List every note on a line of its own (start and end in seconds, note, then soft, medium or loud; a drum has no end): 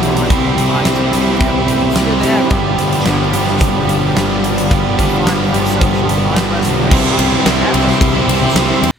0.00 0.31 B1 medium
0.00 0.28 E2 medium
0.00 0.30 E2 medium
0.00 0.28 B2 medium
0.00 0.29 B2 medium
0.00 0.29 E3 medium
0.00 0.30 E3 medium
0.00 0.31 G3 medium
0.00 0.32 B3 loud
0.00 0.28 E4 medium
0.00 6.87 G4 medium
0.00 0.28 D5 medium
0.00 0.26 E5 medium
0.00 6.87 B5 medium
0.00 closed hi-hat medium
0.17 closed hi-hat medium
0.28 0.57 C2 medium
0.28 0.82 C3 medium
0.28 1.11 C3 medium
0.28 1.12 E3 medium
0.28 0.59 G3 medium
0.28 1.14 G3 medium
0.28 0.55 C4 medium
0.28 2.48 C5 medium
0.28 2.48 E5 medium
0.28 kick loud
0.28 closed hi-hat medium
0.32 1.12 C4 medium
0.32 1.12 E4 medium
0.56 0.85 C2 medium
0.56 0.85 G3 medium
0.56 0.86 C4 medium
0.56 closed hi-hat medium
0.84 1.12 C2 medium
0.84 1.40 C3 medium
0.84 1.16 G3 medium
0.84 1.11 C4 medium
0.84 snare loud
0.84 closed hi-hat medium
1.12 1.39 C2 medium
1.12 2.50 C3 medium
1.12 2.50 E3 medium
1.12 2.51 G3 medium
1.12 1.70 G3 medium
1.12 1.65 C4 medium
1.12 2.50 C4 medium
1.12 2.49 E4 loud
1.12 closed hi-hat medium
1.40 1.67 C2 medium
1.40 kick loud
1.40 closed hi-hat medium
1.67 1.95 C2 medium
1.67 1.95 G3 medium
1.67 1.96 C4 medium
1.67 closed hi-hat medium
1.94 2.22 C2 medium
1.94 2.48 C3 medium
1.94 2.53 G3 medium
1.94 2.50 C4 medium
1.94 snare loud
1.94 closed hi-hat medium
2.23 2.50 C3 medium
2.23 closed hi-hat medium
2.49 2.77 G1 medium
2.49 3.04 G2 medium
2.49 3.36 G2 loud
2.49 3.32 D3 medium
2.49 2.80 D3 medium
2.49 3.34 F3 medium
2.49 3.34 G3 loud
2.49 2.76 G3 medium
2.49 3.33 B3 medium
2.49 6.87 D5 medium
2.49 6.87 F5 medium
2.49 kick loud
2.49 closed hi-hat medium
2.53 3.32 G4 loud
2.77 3.04 G1 medium
2.77 3.05 D3 medium
2.77 3.07 G3 medium
2.77 closed hi-hat medium
2.93 closed hi-hat medium
3.04 3.32 G1 medium
3.04 4.14 G2 medium
3.04 3.34 D3 medium
3.04 3.32 G3 medium
3.04 snare loud
3.04 closed hi-hat medium
3.32 3.60 G1 loud
3.32 3.90 D3 medium
3.32 4.70 D3 medium
3.32 4.70 F3 medium
3.32 3.87 G3 medium
3.32 4.72 G3 medium
3.32 4.69 B3 medium
3.32 4.74 G4 medium
3.32 closed hi-hat medium
3.36 4.70 G2 medium
3.47 snare soft
3.61 4.13 G1 medium
3.61 kick loud
3.61 closed hi-hat medium
3.87 4.16 D3 medium
3.87 4.18 G3 medium
3.87 closed hi-hat medium
4.15 4.68 G1 medium
4.15 4.69 G2 medium
4.15 4.70 D3 medium
4.15 4.72 G3 medium
4.15 snare loud
4.15 closed hi-hat medium
4.44 closed hi-hat medium
4.58 closed hi-hat medium
4.70 4.97 G1 medium
4.70 5.25 G2 medium
4.70 5.52 G2 medium
4.70 5.52 D3 medium
4.70 5.00 D3 medium
4.70 5.52 F3 medium
4.70 5.53 G3 loud
4.70 4.96 G3 loud
4.70 5.53 B3 loud
4.70 kick loud
4.70 closed hi-hat medium
4.74 5.51 G4 loud
4.98 5.25 G1 medium
4.98 5.26 D3 medium
4.98 5.28 G3 medium
4.98 kick medium
4.98 closed hi-hat medium
5.26 5.52 G1 medium
5.26 5.81 G2 medium
5.26 5.55 D3 medium
5.26 5.52 G3 medium
5.26 snare loud
5.26 closed hi-hat medium
5.52 5.80 G1 medium
5.52 6.90 G2 medium
5.52 6.90 D3 medium
5.52 6.11 D3 medium
5.52 6.90 F3 medium
5.52 6.07 G3 medium
5.52 6.89 G3 medium
5.52 6.89 B3 medium
5.52 6.89 G4 medium
5.52 closed hi-hat medium
5.68 snare soft
5.81 6.07 G1 medium
5.81 kick loud
5.81 closed hi-hat medium
6.08 6.35 G1 medium
6.08 6.36 D3 medium
6.08 6.37 G3 medium
6.08 closed hi-hat medium
6.36 6.62 G1 medium
6.36 6.89 G2 medium
6.36 6.89 D3 medium
6.36 6.91 G3 medium
6.36 snare loud
6.36 closed hi-hat medium
6.65 6.92 B1 medium
6.65 closed hi-hat medium
6.90 7.08 C2 loud
6.90 7.45 C3 medium
6.90 7.45 C3 loud
6.90 7.17 E3 medium
6.90 7.35 G3 medium
6.90 7.18 G3 loud
6.90 7.20 C4 loud
6.90 7.31 C4 loud
6.90 7.20 E4 loud
6.90 8.91 G4 medium
6.90 8.91 C5 medium
6.90 8.91 E5 medium
6.90 8.91 C6 medium
6.90 kick loud
6.90 crash loud
7.18 7.35 C2 medium
7.18 7.46 E3 medium
7.18 7.34 G3 medium
7.18 7.33 C4 medium
7.18 7.31 E4 medium
7.18 ride medium
7.32 7.46 G3 medium
7.32 7.47 G3 medium
7.32 7.48 C4 medium
7.32 7.47 C4 medium
7.32 7.48 E4 medium
7.45 7.63 C2 loud
7.45 7.72 C3 medium
7.45 8.53 C3 medium
7.45 7.72 E3 loud
7.45 7.73 G3 loud
7.45 7.74 G3 medium
7.45 7.74 C4 loud
7.45 7.76 C4 medium
7.45 7.75 E4 loud
7.45 snare loud
7.45 ride loud
7.72 7.90 C2 loud
7.72 8.14 C3 medium
7.72 8.26 E3 medium
7.72 7.88 G3 medium
7.72 7.87 G3 medium
7.72 7.87 C4 medium
7.72 7.86 C4 medium
7.72 7.86 E4 medium
7.72 ride medium
7.87 8.15 G3 medium
7.87 8.14 C4 medium
7.87 8.13 E4 medium
7.87 muted distorted electric guitar stroke soft
7.87 snare soft
8.01 8.18 C2 loud
8.01 kick loud
8.01 ride loud
8.14 8.27 G3 medium
8.14 8.28 G3 medium
8.14 8.30 C4 medium
8.14 8.28 C4 medium
8.14 8.29 E4 medium
8.27 8.44 C2 medium
8.27 8.54 C3 medium
8.27 8.55 E3 medium
8.27 8.43 G3 medium
8.27 8.41 G3 medium
8.27 8.41 C4 medium
8.27 8.41 E4 medium
8.27 ride medium
8.31 8.41 C4 medium
8.41 8.54 G3 medium
8.41 8.55 C4 medium
8.41 8.57 E4 medium
8.41 muted distorted electric guitar stroke medium
8.54 8.72 C2 medium
8.54 8.91 C3 loud
8.54 8.91 E3 loud
8.54 8.70 G3 loud
8.54 8.91 G3 loud
8.54 8.69 C4 loud
8.54 8.68 E4 loud
8.54 snare loud
8.54 ride loud
8.59 8.91 C4 loud
8.68 8.91 G3 medium
8.68 8.91 C4 medium
8.68 8.91 E4 medium
8.83 8.91 E2 loud
8.83 ride medium